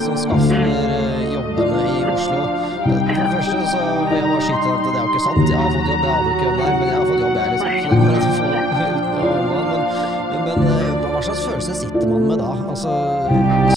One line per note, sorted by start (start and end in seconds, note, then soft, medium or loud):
0.00 0.26 A#1 soft
0.00 1.57 D3 soft
0.00 0.30 A#3 soft
0.00 0.27 F4 soft
0.00 0.28 D5 soft
0.00 0.30 G5 medium
0.31 2.80 D2 soft
0.31 1.57 A3 soft
0.31 1.15 F5 soft
1.14 1.55 D#5 soft
1.56 2.84 F3 soft
1.56 2.81 D4 soft
1.56 2.80 F4 soft
1.56 2.80 D5 soft
1.56 2.84 F5 medium
2.83 5.33 C2 soft
2.83 5.32 G3 soft
2.83 5.32 D#4 soft
2.83 4.10 G5 medium
4.10 5.33 D#4 soft
4.10 5.33 D#5 soft
4.10 4.52 A#5 medium
4.53 5.37 C6 soft
5.34 7.87 D#2 soft
5.34 7.87 F#3 soft
5.34 7.91 F#4 soft
5.34 6.59 A#5 medium
6.61 7.87 F#4 soft
6.61 7.04 F#5 medium
6.61 7.88 F#5 soft
7.05 7.89 F#5 medium
7.90 10.52 A#1 soft
7.90 11.80 F3 soft
7.90 11.80 D4 soft
7.90 9.21 G5 medium
9.21 10.53 F4 soft
9.21 10.53 D5 soft
9.21 10.56 F5 medium
10.56 13.24 D2 soft
10.56 11.93 D5 soft
11.94 12.35 A3 soft
11.94 13.25 F4 soft
11.94 13.26 D5 soft
12.37 12.83 G3 soft
12.83 13.29 F3 soft
12.83 13.30 F5 soft
13.27 13.74 C2 soft
13.27 13.74 D#4 soft
13.27 13.74 G4 soft
13.27 13.74 D5 soft
13.27 13.74 G5 medium